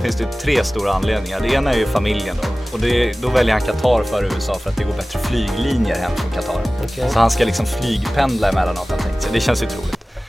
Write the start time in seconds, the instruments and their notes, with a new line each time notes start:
Already playing: grand piano F4 G#4 A#4 C5
0.09 kick, closed hi-hat, ride
0.22 grand piano F4 G#4 A#4 D5, closed hi-hat
0.32 open hi-hat, ride
0.46 fm bass A#1, closed hi-hat
0.56 grand piano F4 G#4 A#4 D5, kick, snare, clap, closed hi-hat, ride
0.69 closed hi-hat
0.79 open hi-hat, ride
0.92 fm bass D#1, snare, closed hi-hat
1.03 fm bass D#1, grand piano D#4 G4 A#4 D5, kick, closed hi-hat, ride
1.15 snare, closed hi-hat
1.26 snare, open hi-hat, ride
1.39 fm bass D#1, grand piano D#4 G4 A#4 D#5, closed hi-hat
1.49 kick, snare, clap, closed hi-hat, ride
1.63 closed hi-hat
1.73 grand piano D#4 G4 A#4 C5, clap, open hi-hat, ride
1.86 fm bass A#1, closed hi-hat
1.96 kick, closed hi-hat, ride
2.10 grand piano D#4 G4 A#4 D5, closed hi-hat
2.20 open hi-hat, ride
2.33 fm bass D#1, snare, closed hi-hat
2.43 grand piano D#4 G4 A#4 D5, kick, snare, clap, closed hi-hat, ride
2.57 snare, closed hi-hat
2.66 snare, open hi-hat, ride
2.73 snare, ride
2.79 fm bass G#1, snare, closed hi-hat, ride
2.85 snare, ride
2.90 fm bass G#1, grand piano D#4 G4 G#4 C5, kick, closed hi-hat, ride
3.03 closed hi-hat, ride
3.13 open hi-hat, ride
3.27 fm bass G#1, grand piano D#4 G4 G#4 D#5, snare, closed hi-hat
3.37 kick, snare, clap, closed hi-hat, ride
3.50 closed hi-hat
3.60 grand piano D#4 G4 G#4 A#4, open hi-hat, ride
3.74 fm bass D#2, snare, closed hi-hat
3.84 kick, closed hi-hat, ride
3.97 grand piano D#4 G4 G#4 C5, closed hi-hat
4.07 open hi-hat, ride
4.21 fm bass G#1, closed hi-hat
4.30 grand piano D#4 G4 G#4 C5, kick, snare, clap, closed hi-hat, ride
4.44 closed hi-hat
4.54 open hi-hat, ride
4.68 fm bass G#1, snare, closed hi-hat
4.77 fm bass F1, grand piano D#4 F4 G#4 C5, kick, closed hi-hat, ride
4.91 snare, closed hi-hat
5.01 snare, open hi-hat, ride
5.14 fm bass F1, grand piano D#4 F4 G#4 D5, closed hi-hat
5.24 kick, snare, clap, closed hi-hat, ride
5.38 closed hi-hat
5.48 grand piano D#4 F4 G#4 A#4, clap, open hi-hat, ride
5.61 fm bass C2, closed hi-hat
5.70 kick, closed hi-hat, ride
5.85 grand piano D#4 F4 G#4 C5, closed hi-hat
5.94 open hi-hat, ride
6.08 fm bass F1, grand piano D#4 F4 G#4 D5, snare, closed hi-hat
6.17 kick, snare, clap, closed hi-hat, ride
6.32 grand piano D#4 F4 G#4 C5, snare, closed hi-hat
6.42 open hi-hat, ride
6.55 fm bass F1, closed hi-hat
6.65 fm bass A#1, grand piano F4 G#4 A#4 D5, kick, closed hi-hat, ride, tambourine
6.78 closed hi-hat, ride, high conga
6.88 open hi-hat, ride, tambourine
7.01 fm bass A#1, grand piano F4 G#4 A#4 F5, snare, closed hi-hat, tambourine
7.11 kick, snare, clap, closed hi-hat, ride, tambourine, high conga
7.25 closed hi-hat
7.35 grand piano F4 G#4 A#4 C5, open hi-hat, ride, tambourine
7.48 fm bass F2, snare, closed hi-hat, tambourine, high conga
7.59 kick, closed hi-hat, ride, tambourine
7.72 grand piano F4 G#4 A#4 D5, closed hi-hat
7.82 open hi-hat, ride, tambourine, high conga
7.95 fm bass A#1, closed hi-hat, tambourine
8.05 grand piano F4 G#4 A#4 D5, kick, snare, clap, closed hi-hat, ride, tambourine
8.19 closed hi-hat, high conga
8.29 open hi-hat, ride, tambourine
8.43 fm bass D#1, snare, closed hi-hat, tambourine
8.52 fm bass D#1, grand piano D#4 G4 A#4 D5, kick, closed hi-hat, ride, tambourine
8.66 snare, closed hi-hat, high conga
8.76 snare, open hi-hat, ride, tambourine
8.89 fm bass D#1, grand piano D#4 G4 A#4 D#5, closed hi-hat, tambourine
8.99 kick, snare, clap, closed hi-hat, ride, tambourine, high conga
9.13 closed hi-hat
9.23 grand piano D#4 G4 A#4 C5, clap, open hi-hat, ride, tambourine
9.36 fm bass A#1, closed hi-hat, tambourine, high conga
9.46 kick, closed hi-hat, ride, tambourine
9.60 grand piano D#4 G4 A#4 D5, closed hi-hat
9.69 open hi-hat, ride, tambourine, high conga
9.83 fm bass D#1, snare, closed hi-hat, tambourine